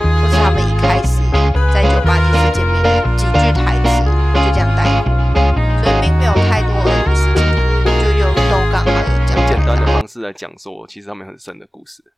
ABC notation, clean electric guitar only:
X:1
M:4/4
L:1/8
Q:"Swing" 1/4=120
K:Ebm
V:1 name="Clean electric guitar"
z [A,DFA] z [A,DFA] z [A,DFA] z [A,DFA] | z [B,=DFB] z [B,DFB] z [B,DFB] z [B,DFB] | z [A,DFA] z [A,DFA] z [A,DFA] z [A,DFA] | z [B,EGB] z [B,EGB] z [B,EGB] z [B,EGB] |
z [A,DFA] z [A,DFA] z [A,DFA] z [A,DFA] |]